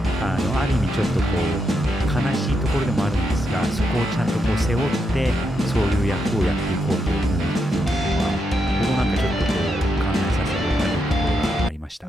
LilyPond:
<<
  \new Staff \with { instrumentName = "Lead electric guitar" } { \time 4/4 \key g \dorian \tempo 4 = 184 r1 | r1 | r1 | r1 |
r1 | r1 | f''4. r8 g''2 | e''8 d''4. r2 |
d''4. r8 f''2 | }
  \new Staff \with { instrumentName = "Distorted electric guitar" } { \clef bass \time 4/4 \key g \dorian <f, c f>8 <f, c>8 <f, c>8 <f, c f>8 <f, c>8 <f, c f>8 <f, c>8 <g, d g>8 | <g, d g>8 <g, d>8 <g, d>8 <g, d g>8 <g, d>8 <g, d g>8 <g, d>8 <g, d>8 | <d, a, d>8 <d, a,>8 <d, a,>8 <d, a, d>8 <d, a,>8 <d, a, d>8 <d, a,>8 <a, e a>8 | <a, e a>8 <a, e>8 <a, e>8 <a, e a>8 <a, e>8 <a, e a>8 <a, e>8 <a, e>8 |
<f, c f>8 <f, c>8 <f, c>8 <f, c f>8 <f, c>8 <f, c f>8 <f, c>8 <g, d g>8 | <g, d g>8 <g, d>8 <g, d>8 <g, d g>8 <g, d>8 <g, d g>8 <g, d>8 <g, d>8 | <g, d g>8 <g, d g>8 <g, d g>8 <g, d g>8 <g, d g>8 <g, d g>8 <g, d g>8 <g, d g>8 | <g, d g>8 <g, d g>8 <g, d g>8 <g, d g>8 <g, d g>8 <g, d g>8 <g, d g>8 <d, a, d>8 |
<d, a, d>8 <d, a, d>8 <d, a, d>8 <d, a, d>8 <d, a, d>8 <d, a, d>8 <d, a, d>8 <bes, f bes>8 | }
  \new Staff \with { instrumentName = "Overdriven electric guitar" } { \clef bass \time 4/4 \key g \dorian <f, c f>8 <f, c>8 <f, c>8 <f, c f>8 <f, c>8 <f, c f>8 <f, c>8 <g, d g>8 | <g, d g>8 <g, d>8 <g, d>8 <g, d g>8 <g, d>8 <g, d g>8 <g, d>8 <g, d>8 | <d, a, d>8 <d, a,>8 <d, a,>8 <d, a, d>8 <d, a,>8 <d, a, d>8 <d, a,>8 <a, e a>8 | <a, e a>8 <a, e>8 <a, e>8 <a, e a>8 <a, e>8 <a, e a>8 <a, e>8 <a, e>8 |
<f, c f>8 <f, c>8 <f, c>8 <f, c f>8 <f, c>8 <f, c f>8 <f, c>8 <g, d g>8 | <g, d g>8 <g, d>8 <g, d>8 <g, d g>8 <g, d>8 <g, d g>8 <g, d>8 <g, d>8 | <g, d g>8 <g, d g>8 <g, d g>8 <g, d g>8 <g, d g>8 <g, d g>8 <g, d g>8 <g, d g>8 | <g, d g>8 <g, d g>8 <g, d g>8 <g, d g>8 <g, d g>8 <g, d g>8 <g, d g>8 <d, a, d>8 |
<d, a, d>8 <d, a, d>8 <d, a, d>8 <d, a, d>8 <d, a, d>8 <d, a, d>8 <d, a, d>8 <bes, f bes>8 | }
  \new Staff \with { instrumentName = "Overdriven electric guitar" } { \clef bass \time 4/4 \key g \dorian r1 | r1 | r1 | r1 |
r1 | r1 | r1 | r1 |
<d, a, d>8 <d, a, d>8 <d, a, d>8 <d, a, d>8 <d, a, d>8 <d, a, d>8 <d, a, d>8 <bes, f bes>8 | }
  \new Staff \with { instrumentName = "Picked electric bass" } { \clef bass \time 4/4 \key g \dorian f,,8 f,,8 c,8 f,,8 f,,8 c,8 f,,8 g,,8 | g,,8 g,,8 f,8 g,8 d,8 d,8 g,8 cis,8 | d,,8 d,,8 a,,8 d,,8 d,,8 a,,8 d,,8 a,,8 | a,,8 a,,8 g,8 a,8 e,8 e,8 a,8 a,,8 |
f,,8 f,,8 c,8 f,,8 f,,8 c,8 f,,8 g,,8 | g,,8 g,,8 f,8 g,8 d,8 d,8 g,8 g,,8 | g,,4 g,,8 g,8 g,,8 g,8 d,,8 g,,8 | g,,8 g,,8 g,,4 g,,4 g,8 d,,8 |
d,,4 d,,8 d,8 d,,8 d,8 a,,8 bes,,8 | }
  \new DrumStaff \with { instrumentName = "Drums" } \drummode { \time 4/4 <hho bd>4 <hho sn>8 bd8 <hho bd>4 <hho sn>8 bd8 | hho4 <hho sn>8 bd8 <hho bd>4 <hho sn>8 bd8 | <hho bd>4 <hho sn>8 bd8 <hho bd>4 <hho sn>8 bd8 | hho4 <hho sn>8 bd8 <hho bd>4 <hho sn>8 bd8 |
<hho bd>4 <hho sn>8 bd8 <hho bd>4 <hho sn>8 bd8 | hho4 <hho sn>8 bd8 <hho bd>4 <hho sn>8 sn8 | <cymc bd>8. bd16 <cymc sn>4 <cymc bd>8 bd8 <cymc sn>8 bd8 | <cymc bd>8. bd16 <cymc sn>4 <cymc bd>8 bd8 <cymc sn>8 bd8 |
cymc8. bd16 <cymc sn>4 <cymc bd>8 bd8 <cymc sn>8 bd8 | }
>>